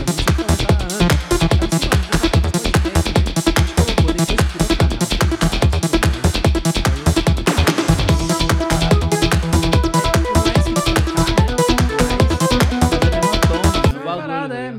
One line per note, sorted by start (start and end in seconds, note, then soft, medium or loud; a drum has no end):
0.07 0.10 F3 medium
0.07 open hi-hat loud
0.18 0.23 E1 medium
0.18 closed hi-hat soft
0.18 shekere medium
0.28 0.31 E3 medium
0.28 kick loud
0.28 clap loud
0.28 closed hi-hat medium
0.28 shekere medium
0.38 0.41 E4 medium
0.38 closed hi-hat soft
0.38 shekere soft
0.49 0.54 E2 medium
0.49 0.54 E3 medium
0.49 open hi-hat loud
0.59 0.65 E1 medium
0.59 closed hi-hat soft
0.59 shekere medium
0.69 0.72 F3 medium
0.69 kick loud
0.69 closed hi-hat medium
0.69 shekere medium
0.79 0.85 E1 medium
0.79 closed hi-hat soft
0.79 shekere soft
0.90 open hi-hat loud
1.00 1.06 E1 medium
1.00 1.07 F3 medium
1.00 closed hi-hat soft
1.00 shekere medium
1.10 1.15 D3 medium
1.10 kick loud
1.10 clap loud
1.10 closed hi-hat medium
1.10 shekere medium
1.20 closed hi-hat soft
1.20 shekere soft
1.31 1.36 E1 loud
1.31 1.36 F4 medium
1.31 open hi-hat medium
1.40 1.47 E1 medium
1.40 1.46 E3 medium
1.40 closed hi-hat soft
1.40 shekere medium
1.51 1.54 E3 medium
1.51 kick loud
1.51 closed hi-hat medium
1.51 shekere medium
1.62 1.67 E1 medium
1.62 1.65 E4 medium
1.62 closed hi-hat soft
1.62 shekere soft
1.72 1.77 E3 medium
1.72 open hi-hat loud
1.81 1.88 E1 medium
1.81 closed hi-hat soft
1.81 shekere medium
1.92 1.95 F3 medium
1.92 kick loud
1.92 clap loud
1.92 closed hi-hat medium
1.92 shekere medium
2.03 closed hi-hat soft
2.03 shekere soft
2.13 2.19 E1 medium
2.13 2.16 E3 medium
2.13 clap medium
2.13 open hi-hat loud
2.23 2.29 E1 medium
2.23 2.26 E4 medium
2.23 shekere medium
2.33 2.39 E3 medium
2.33 kick loud
2.33 closed hi-hat medium
2.33 shekere medium
2.44 2.50 E2 medium
2.44 closed hi-hat soft
2.44 shekere soft
2.54 2.57 F3 medium
2.54 open hi-hat loud
2.64 2.70 E1 medium
2.64 closed hi-hat soft
2.64 shekere medium
2.75 2.78 E3 medium
2.75 kick loud
2.75 clap loud
2.75 closed hi-hat medium
2.75 shekere medium
2.85 2.88 E4 medium
2.85 closed hi-hat soft
2.85 shekere soft
2.95 3.01 E2 medium
2.95 3.00 E3 medium
2.95 open hi-hat medium
3.05 3.11 F1 medium
3.05 closed hi-hat soft
3.05 shekere medium
3.16 3.19 F3 medium
3.16 kick loud
3.16 closed hi-hat medium
3.16 shekere medium
3.26 3.32 E1 medium
3.26 closed hi-hat soft
3.26 shekere soft
3.36 3.39 E3 medium
3.36 open hi-hat loud
3.46 3.52 E1 medium
3.46 3.50 E4 medium
3.46 closed hi-hat soft
3.46 shekere medium
3.57 3.62 E3 medium
3.57 kick loud
3.57 clap loud
3.57 closed hi-hat medium
3.57 shekere medium
3.67 closed hi-hat soft
3.67 shekere soft
3.77 3.83 E2 medium
3.77 3.80 F3 medium
3.77 open hi-hat medium
3.88 3.93 E1 medium
3.88 closed hi-hat soft
3.88 shekere medium
3.98 4.01 E3 medium
3.98 kick loud
3.98 closed hi-hat medium
3.98 shekere medium
4.08 4.14 E1 medium
4.08 4.11 E4 medium
4.08 closed hi-hat soft
4.08 shekere soft
4.18 4.23 E3 medium
4.18 open hi-hat loud
4.28 4.34 E1 medium
4.28 closed hi-hat soft
4.28 shekere medium
4.39 4.42 F3 medium
4.39 kick loud
4.39 clap loud
4.39 closed hi-hat medium
4.39 shekere medium
4.49 closed hi-hat soft
4.49 shekere soft
4.60 4.65 E1 medium
4.60 4.63 E3 medium
4.60 open hi-hat medium
4.70 4.76 E1 medium
4.70 4.73 E4 medium
4.70 closed hi-hat soft
4.70 shekere medium
4.80 4.85 E3 medium
4.80 kick loud
4.80 closed hi-hat medium
4.80 shekere medium
4.90 4.96 E1 medium
4.90 closed hi-hat soft
4.90 shekere soft
5.01 5.04 F3 medium
5.01 open hi-hat loud
5.11 5.17 E1 medium
5.11 closed hi-hat soft
5.11 shekere medium
5.21 5.24 E3 medium
5.21 kick loud
5.21 clap loud
5.21 closed hi-hat medium
5.21 shekere medium
5.31 5.34 E4 medium
5.31 closed hi-hat soft
5.31 shekere soft
5.42 5.47 E1 medium
5.42 5.47 E3 medium
5.42 clap medium
5.42 open hi-hat medium
5.52 5.58 E1 medium
5.52 closed hi-hat soft
5.52 shekere medium
5.62 5.65 F3 medium
5.62 kick loud
5.62 closed hi-hat medium
5.62 shekere medium
5.73 5.78 E2 medium
5.73 closed hi-hat soft
5.73 shekere soft
5.83 5.86 E3 medium
5.83 open hi-hat loud
5.93 5.99 E1 medium
5.93 5.96 E4 medium
5.93 closed hi-hat soft
5.93 shekere medium
6.03 6.08 E3 medium
6.03 kick loud
6.03 clap loud
6.03 closed hi-hat medium
6.03 shekere medium
6.13 closed hi-hat soft
6.13 shekere soft
6.24 6.30 E2 medium
6.24 6.27 F3 medium
6.24 open hi-hat medium
6.34 6.40 F1 medium
6.34 closed hi-hat soft
6.34 shekere medium
6.44 6.47 E3 medium
6.44 kick loud
6.44 closed hi-hat medium
6.44 shekere medium
6.55 6.60 E1 medium
6.55 6.58 E4 medium
6.55 closed hi-hat soft
6.55 shekere soft
6.65 6.70 E3 medium
6.65 open hi-hat loud
6.75 6.81 E1 medium
6.75 closed hi-hat soft
6.75 shekere medium
6.86 6.89 F3 medium
6.86 kick loud
6.86 clap loud
6.86 closed hi-hat medium
6.86 shekere medium
6.96 closed hi-hat soft
6.96 shekere soft
7.06 7.12 E2 medium
7.06 7.09 E3 medium
7.06 open hi-hat medium
7.16 7.22 E1 medium
7.16 7.19 E4 medium
7.16 closed hi-hat soft
7.16 shekere medium
7.27 7.32 E3 medium
7.27 kick loud
7.27 closed hi-hat medium
7.27 shekere medium
7.37 7.43 E1 medium
7.37 closed hi-hat soft
7.37 shekere soft
7.47 7.50 F3 medium
7.47 snare medium
7.47 open hi-hat loud
7.47 zap medium
7.57 7.63 E2 medium
7.57 shekere medium
7.68 7.71 E3 medium
7.68 snare medium
7.68 clap loud
7.68 closed hi-hat medium
7.68 shekere medium
7.78 7.81 E4 medium
7.78 snare medium
7.78 closed hi-hat soft
7.78 shekere soft
7.88 7.94 A1 loud
7.88 7.93 E3 medium
7.88 mid tom medium
7.88 open hi-hat medium
7.99 8.04 A1 medium
7.99 closed hi-hat soft
7.99 mid tom medium
7.99 shekere medium
8.08 8.14 E3 medium
8.08 8.15 E4 loud
8.08 kick loud
8.08 closed hi-hat medium
8.08 crash medium
8.08 shekere medium
8.19 8.25 E1 medium
8.19 8.25 E3 medium
8.19 closed hi-hat soft
8.19 shekere soft
8.29 8.32 F3 medium
8.29 8.36 E4 medium
8.29 open hi-hat loud
8.40 8.45 E1 medium
8.40 8.46 E3 medium
8.40 closed hi-hat soft
8.40 shekere medium
8.50 8.53 E3 medium
8.50 8.56 E3 medium
8.50 kick loud
8.50 clap loud
8.50 closed hi-hat medium
8.50 shekere medium
8.60 8.63 E4 medium
8.60 8.66 E4 loud
8.60 closed hi-hat soft
8.60 shekere soft
8.71 8.76 E1 medium
8.71 8.76 E3 medium
8.71 8.77 E3 medium
8.71 clap medium
8.71 open hi-hat loud
8.81 8.86 E1 medium
8.81 8.87 E3 medium
8.81 closed hi-hat soft
8.81 shekere medium
8.91 8.94 F3 medium
8.91 8.97 G#4 medium
8.91 kick loud
8.91 closed hi-hat medium
8.91 shekere medium
9.01 9.07 E2 medium
9.01 9.07 E3 medium
9.01 closed hi-hat soft
9.01 shekere soft
9.12 9.15 E3 medium
9.12 9.18 G#4 medium
9.12 open hi-hat loud
9.22 9.28 E1 medium
9.22 9.28 E3 medium
9.22 9.25 E4 medium
9.22 closed hi-hat soft
9.22 shekere medium
9.32 9.37 E3 medium
9.32 kick loud
9.32 clap loud
9.32 closed hi-hat medium
9.32 shekere medium
9.42 9.49 E3 medium
9.42 closed hi-hat soft
9.42 shekere soft
9.53 9.58 E2 medium
9.53 9.59 E3 medium
9.53 9.56 F3 medium
9.53 open hi-hat medium
9.62 9.69 F1 medium
9.62 9.69 E3 medium
9.62 closed hi-hat soft
9.62 shekere medium
9.72 9.76 E3 medium
9.72 9.79 B4 loud
9.72 kick loud
9.72 closed hi-hat medium
9.72 shekere medium
9.83 9.89 E1 medium
9.83 9.87 E4 medium
9.83 9.90 E4 medium
9.83 closed hi-hat soft
9.83 shekere soft
9.94 9.99 E3 medium
9.94 10.00 B4 loud
9.94 open hi-hat loud
10.04 10.10 E1 medium
10.04 10.10 E4 medium
10.04 closed hi-hat soft
10.04 shekere medium
10.14 10.17 F3 medium
10.14 10.20 E4 medium
10.14 kick loud
10.14 clap loud
10.14 closed hi-hat medium
10.14 shekere medium
10.25 10.31 B4 loud
10.25 closed hi-hat soft
10.25 shekere soft
10.35 10.41 E2 loud
10.35 10.38 E3 medium
10.35 10.41 E4 medium
10.35 open hi-hat loud
10.45 10.51 E1 medium
10.45 10.48 E4 medium
10.45 10.51 E4 medium
10.45 shekere medium
10.55 10.60 E3 medium
10.55 10.62 D5 medium
10.55 kick loud
10.55 closed hi-hat medium
10.55 shekere medium
10.66 10.71 E1 medium
10.66 10.72 E4 medium
10.66 closed hi-hat soft
10.66 shekere soft
10.76 10.79 F3 medium
10.76 10.82 D5 medium
10.76 open hi-hat loud
10.86 10.92 E1 medium
10.86 10.92 E4 medium
10.86 closed hi-hat soft
10.86 shekere medium
10.97 11.00 E3 medium
10.97 kick loud
10.97 clap loud
10.97 closed hi-hat medium
10.97 shekere medium
11.07 11.10 E4 medium
11.07 11.13 E4 medium
11.07 closed hi-hat soft
11.07 shekere soft
11.17 11.23 E1 loud
11.17 11.22 E3 medium
11.17 11.23 E4 medium
11.17 open hi-hat loud
11.27 11.33 E1 medium
11.27 11.34 E4 medium
11.27 closed hi-hat soft
11.27 shekere medium
11.38 11.41 F3 medium
11.38 11.44 A4 loud
11.38 kick loud
11.38 closed hi-hat medium
11.38 shekere medium
11.48 11.54 E1 medium
11.48 11.54 B3 medium
11.48 closed hi-hat soft
11.48 shekere soft
11.58 11.61 E3 medium
11.58 11.64 B4 medium
11.58 open hi-hat loud
11.68 11.74 E1 medium
11.68 11.75 B3 medium
11.68 11.71 E4 medium
11.68 shekere medium
11.79 11.84 E3 medium
11.79 11.85 B3 medium
11.79 kick loud
11.79 clap loud
11.79 closed hi-hat medium
11.79 shekere medium
11.89 11.95 A4 loud
11.89 closed hi-hat soft
11.89 shekere soft
11.99 12.05 E1 loud
11.99 12.02 F3 medium
11.99 12.05 B3 medium
11.99 clap medium
11.99 open hi-hat loud
12.10 12.15 E1 medium
12.10 12.16 B3 medium
12.10 closed hi-hat soft
12.10 shekere medium
12.20 12.23 E3 medium
12.20 12.26 C5 medium
12.20 kick loud
12.20 closed hi-hat medium
12.20 shekere medium
12.30 12.36 E2 medium
12.30 12.36 B3 medium
12.30 12.33 E4 medium
12.30 closed hi-hat soft
12.30 shekere soft
12.40 12.45 E3 medium
12.40 12.46 C5 medium
12.40 open hi-hat loud
12.51 12.56 E1 medium
12.51 12.57 B3 medium
12.51 closed hi-hat soft
12.51 shekere medium
12.61 12.64 F3 medium
12.61 kick loud
12.61 clap loud
12.61 closed hi-hat medium
12.71 12.77 B3 medium
12.71 closed hi-hat soft
12.71 shekere soft
12.81 12.87 E2 medium
12.81 12.84 E3 medium
12.81 12.88 B3 medium
12.81 open hi-hat medium
12.92 12.97 F1 medium
12.92 12.98 B3 medium
12.92 12.95 E4 medium
12.92 closed hi-hat soft
12.92 shekere medium
13.02 13.07 E3 medium
13.02 13.08 B4 loud
13.02 kick loud
13.02 closed hi-hat medium
13.02 shekere medium
13.12 13.18 E1 medium
13.12 13.18 E4 medium
13.12 closed hi-hat soft
13.12 shekere soft
13.23 13.26 F3 medium
13.23 13.29 B4 loud
13.23 open hi-hat loud
13.33 13.39 E1 medium
13.33 13.39 E4 medium
13.33 closed hi-hat soft
13.33 shekere medium
13.43 13.46 E3 medium
13.43 13.49 E4 medium
13.43 kick loud
13.43 clap loud
13.43 closed hi-hat medium
13.43 shekere medium
13.53 13.56 E4 medium
13.53 13.59 B4 loud
13.53 closed hi-hat soft
13.53 shekere soft
13.64 13.69 E2 loud
13.64 13.69 E3 medium
13.64 13.70 E4 medium
13.64 open hi-hat loud
13.74 13.80 E1 medium
13.74 13.80 E4 medium
13.74 closed hi-hat soft
13.74 shekere medium
13.84 13.87 F3 medium
13.84 13.90 A4 medium
13.84 kick loud
13.84 closed hi-hat medium
13.84 shekere medium